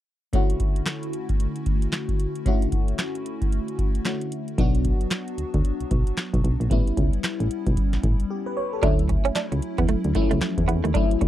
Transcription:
0.33 D3 A3 C#4 E4 F#4, kick, closed hi-hat
0.50 closed hi-hat
0.60 kick, closed hi-hat
0.76 closed hi-hat
0.86 snare, clap, closed hi-hat
1.03 closed hi-hat
1.13 closed hi-hat
1.29 kick, closed hi-hat
1.40 closed hi-hat
1.56 closed hi-hat
1.66 kick, closed hi-hat
1.82 closed hi-hat
1.92 snare, clap, closed hi-hat
2.09 kick, closed hi-hat
2.20 closed hi-hat
2.35 closed hi-hat
2.46 D3 A3 C#4 E4 F#4, kick, closed hi-hat
2.62 closed hi-hat
2.72 kick, closed hi-hat
2.88 closed hi-hat
2.99 snare, clap, closed hi-hat
3.15 closed hi-hat
3.26 closed hi-hat
3.42 kick, closed hi-hat
3.52 closed hi-hat
3.68 closed hi-hat
3.79 kick, closed hi-hat
3.95 closed hi-hat
4.05 D3 A3 C#4 E4 F#4, snare, clap, closed hi-hat
4.21 closed hi-hat
4.32 closed hi-hat
4.48 closed hi-hat
4.58 B1 F#3 B3 D4 F#4, kick, closed hi-hat
4.75 closed hi-hat
4.85 kick, closed hi-hat
5.01 closed hi-hat
5.11 snare, clap, closed hi-hat
5.28 closed hi-hat
5.38 D2, closed hi-hat
5.54 D2, kick, closed hi-hat
5.65 closed hi-hat
5.80 B1, closed hi-hat
5.91 B1, kick, closed hi-hat
6.07 closed hi-hat
6.17 snare, clap, closed hi-hat
6.34 B1, kick, closed hi-hat
6.44 B1, closed hi-hat
6.60 A#1, closed hi-hat
6.70 A1 G3 B3 C#4 E4, kick, closed hi-hat
6.87 closed hi-hat
6.97 C#2, kick, closed hi-hat
7.13 closed hi-hat
7.24 snare, clap, closed hi-hat
7.40 A1, closed hi-hat
7.51 closed hi-hat
7.67 B1, kick, closed hi-hat
7.77 kick, closed hi-hat
7.93 A1, snare, closed hi-hat
8.03 A1, kick, closed hi-hat
8.20 closed hi-hat
8.30 G4
8.46 B4
8.57 C#5
8.73 A4
8.82 D2 F#3 A3 C#4 D4 E4, kick, closed hi-hat
8.99 closed hi-hat
9.09 muted clean electric guitar stroke, kick, closed hi-hat
9.25 C#4, closed hi-hat
9.35 D4, snare, clap, closed hi-hat
9.52 C#2, muted clean electric guitar stroke, closed hi-hat
9.62 closed hi-hat
9.78 E2 B3, kick, closed hi-hat
9.88 D2 A3, closed hi-hat
10.04 D2, closed hi-hat
10.15 F3 A3 C#4 E4, muted clean electric guitar stroke, kick, closed hi-hat
10.22 F#3
10.31 C#2 A3, closed hi-hat
10.41 muted clean electric guitar stroke, snare, clap, closed hi-hat
10.58 E2, kick, closed hi-hat
10.68 E2 B3, closed hi-hat
10.84 D#2 A3, closed hi-hat
10.94 F#3 A3 C#4 D4 E4, kick, closed hi-hat
11.11 closed hi-hat
11.21 D2, muted clean electric guitar stroke, kick, closed hi-hat

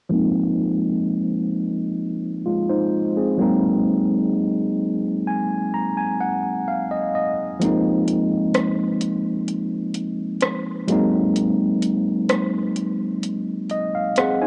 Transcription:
0.09 F3 G#3 A#3 C4
0.14 D#4
2.46 G#3 F4
2.69 D#4 C5
3.17 C4 G#4
3.38 F#3 G#3 A#3 C4
3.42 D#4
5.27 G#5
5.74 A#5
5.97 G#5
6.21 F#5
6.68 F5
6.91 D#5
7.15 D#5
7.59 F3 G#3 A#3 C4, closed hi-hat
7.64 D#4
8.08 closed hi-hat
8.54 cross-stick, closed hi-hat
9.01 closed hi-hat
9.48 closed hi-hat
9.94 closed hi-hat
10.41 cross-stick, closed hi-hat
10.88 F#3 G#3 A#3 C4, closed hi-hat
10.92 D#4
11.36 closed hi-hat
11.82 closed hi-hat
12.29 cross-stick, closed hi-hat
12.76 closed hi-hat
13.23 closed hi-hat
13.69 D#5, closed hi-hat
13.95 F5
14.16 C4 G#4 F#5, cross-stick, closed hi-hat
14.41 D#4 C5 G#5

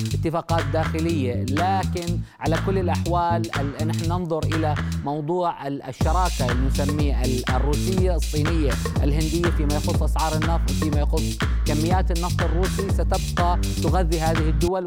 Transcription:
0.00 closed hi-hat
0.05 closed hi-hat
0.11 G1, closed hi-hat
0.49 G1, closed hi-hat
0.60 clap, closed hi-hat
0.84 E2, clap
0.99 closed hi-hat
1.09 G2, closed hi-hat
1.34 G2
1.48 G2, closed hi-hat
1.58 G2, clap, closed hi-hat
1.83 E2, closed hi-hat
1.97 closed hi-hat
2.02 closed hi-hat
2.07 A1, closed hi-hat
2.46 A1, closed hi-hat
2.56 clap, closed hi-hat
2.81 F#2
2.95 closed hi-hat
3.06 C#2, closed hi-hat
3.30 A2
3.44 muted fingered electric bass stroke, closed hi-hat
3.55 A1, clap, closed hi-hat
3.79 A2, closed hi-hat
3.93 closed hi-hat
3.99 closed hi-hat
4.04 G1, closed hi-hat
4.42 G1, closed hi-hat
4.53 clap, closed hi-hat
4.78 E2, clap
4.92 closed hi-hat
6.01 A1, kick, closed hi-hat, crash, cabasa
6.25 open hi-hat, cabasa
6.39 A1, closed hi-hat, cabasa
6.50 kick, clap, closed hi-hat, cabasa
6.75 F#2, open hi-hat, cabasa
6.89 cross-stick, closed hi-hat, cabasa
6.99 C#2, kick, closed hi-hat, cabasa
7.24 A2, open hi-hat, cabasa
7.38 muted fingered electric bass stroke, closed hi-hat, cabasa
7.48 A1, kick, clap, closed hi-hat, cabasa
7.73 A2, open hi-hat, cabasa
7.87 closed hi-hat, cabasa
7.92 closed hi-hat
7.97 G1, kick, closed hi-hat, cabasa
8.22 open hi-hat, cabasa
8.36 G1, closed hi-hat, cabasa
8.47 kick, clap, closed hi-hat, cabasa
8.71 E2, clap, open hi-hat, cabasa
8.85 cross-stick, closed hi-hat, cabasa
8.96 G2, kick, closed hi-hat, cabasa
9.20 D2, open hi-hat, cabasa
9.35 closed hi-hat, cabasa
9.45 G2, kick, clap, closed hi-hat, cabasa
9.70 open hi-hat, cabasa
9.84 G2, closed hi-hat, cabasa
9.89 closed hi-hat
9.94 A1, kick, closed hi-hat, cabasa
10.19 open hi-hat, cabasa
10.33 A1, closed hi-hat, cabasa
10.43 kick, clap, closed hi-hat, cabasa
10.68 F#2, open hi-hat, cabasa
10.82 cross-stick, closed hi-hat, cabasa
10.93 C#2, kick, closed hi-hat, cabasa
11.17 A2, open hi-hat, cabasa
11.31 muted fingered electric bass stroke, closed hi-hat, cabasa
11.42 A1, kick, clap, closed hi-hat, cabasa
11.66 A2, open hi-hat, cabasa
11.80 closed hi-hat, cabasa
11.86 closed hi-hat
11.91 G1, kick, cabasa
12.16 open hi-hat, cabasa
12.29 G1, closed hi-hat, cabasa
12.40 kick, clap, closed hi-hat, cabasa
12.64 E2, clap, open hi-hat, cabasa
12.79 cross-stick, closed hi-hat, cabasa
12.89 G2, kick, closed hi-hat, cabasa
13.14 D2, open hi-hat, cabasa
13.28 closed hi-hat, cabasa
13.38 G2, kick, clap, closed hi-hat, cabasa
13.63 open hi-hat, cabasa
13.77 G2, closed hi-hat, cabasa
13.82 closed hi-hat
13.87 A1, kick, closed hi-hat, cabasa
14.12 open hi-hat, cabasa
14.26 A1, closed hi-hat, cabasa
14.36 kick, clap, closed hi-hat, cabasa
14.61 F#2, open hi-hat, cabasa

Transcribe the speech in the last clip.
اتفاقات داخلية. لكن على كل الأحوال نحن ننظر إلى موضوع الشراكة اللي نسميه الروسية الصينية الهندية فيما يخص أسعار النفط فيما يخص كميات النفط الروسي ستبقى تغذي هذه الدول